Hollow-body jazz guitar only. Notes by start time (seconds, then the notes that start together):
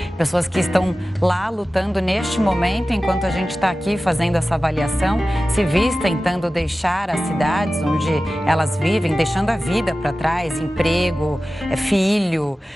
0.54 F3 B3 D#4
2.19 D#3 A#3 D4
2.23 F4
2.51 A#4
3.03 G4
3.28 A#3 D4
4.77 D3 D4
5.00 D#3 D#4
5.19 G3 G4
5.35 A#3 A#4
5.56 D4 D5
5.76 C4 C5
6.00 A3 A4
7.13 F3 A3 D#4 G4
7.45 D#5
7.67 D5
7.86 C5
8.08 A#4
8.26 D4 A4
8.82 F4
9.11 G4
9.62 A#3
9.67 F4 A4
9.73 C5
10.50 D#4
10.76 D4 A4 C5
11.61 C4